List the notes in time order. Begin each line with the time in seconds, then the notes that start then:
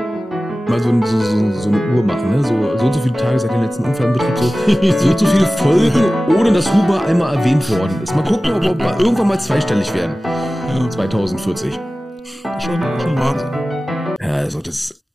Already playing: G#3 E4
0.13 F#3
0.31 E3 F#4
0.49 G#3
0.66 A3 G#4
0.84 B3
1.01 A3 A4
1.20 G#3 B4
1.38 F#3
1.55 D3
1.73 E3 G#4
1.91 F#3
2.09 G#3 E4
2.26 A3
2.44 B3 D4
2.61 C#4
2.79 G#3 B3
3.14 A3 C#4
3.49 B3
3.84 D3 D4
4.01 D5
4.19 E3 C#4 A4
4.36 B3
4.54 F#3 A3 B4
4.71 C#4
4.89 A3 D4 C#5
5.07 E4
5.24 G3 D4 D5
5.42 C#4 E5
5.59 F#3 B3
5.78 A3
5.95 E3 A3 C#5
6.13 B3
6.30 F#3 C#4 A4
6.48 D4
6.66 G3 E4 G4
6.83 F#4
7.00 A3 C#4 E4
7.36 F#3 D4 F#4
7.72 E3 E4
8.08 A2 F#3 F#4 A4
8.26 A4
8.44 C3 A3 E4
8.80 B2 G3 F#4 E5
9.16 G4
9.50 B2 F#3 A4 D#5
9.69 B4
9.87 A2 A3
10.24 E3 B3 G4 E5
10.43 C4
10.61 B3
10.80 A3
10.98 G3
11.16 F#3
11.34 G3
11.54 A3
11.72 B3
12.45 G3 G4 E5
12.63 E3
12.81 B2 A3 D5
12.99 C5
13.17 C3 B3 B4
13.35 D5
13.52 D3 E5
13.70 F#5
13.88 E3 C4 E4 E5
14.05 F#3 D5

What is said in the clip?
mal so, so, so, so eine Uhr machen, ne? So, so und so viele Tage seit dem letzten Unfall im Betrieb, so, so und so viele Folgen, ohne dass Huber einmal erwähnt worden ist. Mal gucken, ob wir irgendwann mal zweistellig werden. Ja. 2040. Schon, schon Wahnsinn. Ja, also das.